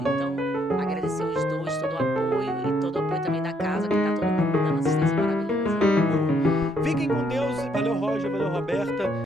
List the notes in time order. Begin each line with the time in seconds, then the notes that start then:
0.05 C#3 C#5
0.38 B4
0.54 A4
0.70 F#3 G#4
0.86 F#4
1.03 E3 G#4
1.20 A4
1.35 D#3 C5
1.67 D#5
1.84 C#5
2.00 C3 C5
2.16 A4
2.32 G#4
2.47 F#4
2.64 C#3 A4
2.96 D#3 G#4
3.11 F#4
3.27 E3 E4
3.60 F#3
3.75 G#3
3.91 G#3 D#4
4.22 F#3
4.38 E3
4.54 D#3 G#4
4.70 C#3
4.85 D#3 F#4
5.02 E3
5.18 G3 E4
5.49 A#3
5.65 G#3
5.81 G3 D#4
5.97 E3
6.13 D#3
6.29 C#3
6.45 E3 G4
6.76 D#3 G#4
6.93 C#3
7.10 B2 A#4
7.42 B4
7.58 C#5
7.74 C#3 D#5
8.08 C#5
8.24 B4
8.40 D#3 A#4
8.55 G#4
8.72 C#3 A#4
8.88 B4
9.04 A#2 C#5